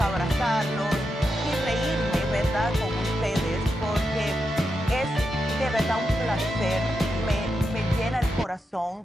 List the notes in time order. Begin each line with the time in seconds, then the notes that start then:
Already playing: E2 B2 E3 G3 B3 E4 B4 E5
0.00 E3 G3 B3 E4, kick, closed hi-hat, shaker
0.15 C2, muted overdriven electric guitar stroke
0.29 D2 D3 A3 D4 F#4 A4 D5, kick, closed hi-hat, shaker
0.44 D2 A3 D4 F#4
0.59 D3 A3 D4 F#4, closed hi-hat, shaker
0.75 muted distorted electric guitar stroke, muted overdriven electric guitar stroke
0.91 C2 D3 A3 D4 F#4, snare, closed hi-hat, tambourine, shaker
1.21 A1 A2 E3 A3 C4 E4, kick, crash, shaker
1.37 A3 C4 E4
1.52 A2 E3 A3 C4 E4 A4 C5, shaker
1.68 A1, muted distorted electric guitar stroke
1.82 E3 A3 C4 E4, closed hi-hat, shaker
1.98 A3 C4 E4
2.12 F#1 A2 E3 A3 C4 E4, snare, closed hi-hat, tambourine, shaker
2.43 E3 A3 C4 E4, kick, closed hi-hat, shaker
2.59 A1, muted overdriven electric guitar stroke
2.74 E4 A4, kick, closed hi-hat, shaker
2.88 A1 A3 C4 E4
3.04 E3 A3 C4 E4, closed hi-hat, shaker
3.20 muted overdriven electric guitar stroke, muted distorted electric guitar stroke
3.34 F#1 A2 E3 A3 C4 E4, snare, closed hi-hat, tambourine, shaker
3.65 E3 A3 C4 E4, kick, closed hi-hat, shaker
3.80 E2 A3 C4 E4
3.95 D2 D3 A3 D4 F#4 A4 E5, kick, closed hi-hat, shaker
4.12 D2, muted distorted electric guitar stroke
4.27 D3 A3 D4 F#4, closed hi-hat, shaker
4.41 A3 D4 F#4
4.56 F#2 D3 A3 D4 F#4, snare, closed hi-hat, tambourine, shaker
4.87 D3 A3 D4 F#4, kick, closed hi-hat, shaker
5.03 D3, muted overdriven electric guitar stroke
5.17 A4 D5, kick, closed hi-hat, shaker
5.32 D2 A3 D4 F#4
5.48 D3 A3 D4 F#4, closed hi-hat, shaker
5.63 muted overdriven electric guitar stroke, muted distorted electric guitar stroke
5.77 E2 D3 A3 D4 C5 E5, snare, closed hi-hat, tambourine, shaker
5.81 F#4
6.08 A1 A2 E3 A3 C4 E4, kick, closed hi-hat, shaker
6.23 A3 C4 E4
6.38 A2 E3 A3 C4 E4 C5 E5, closed hi-hat, shaker
6.55 A1, muted distorted electric guitar stroke
6.70 E3 A3 C4 E4, closed hi-hat, shaker
6.84 A3 C4 E4
6.99 F#1 A2 E3 A3 C4 E4, snare, closed hi-hat, tambourine, shaker
7.29 E3 A3 C4 E4, kick, closed hi-hat, shaker
7.45 A1, muted overdriven electric guitar stroke
7.61 kick, shaker
7.76 A1 A3 C4 E4
7.91 E3 A3 C4 E4, kick, shaker
8.07 muted overdriven electric guitar stroke, muted distorted electric guitar stroke
8.22 F#1 A2 E3 A3 C4 E4, kick, shaker
8.38 snare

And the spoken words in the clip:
abrazarlos y reírme, ¿verdad?, con ustedes, porque es de verdad un placer, me, me llena el corazón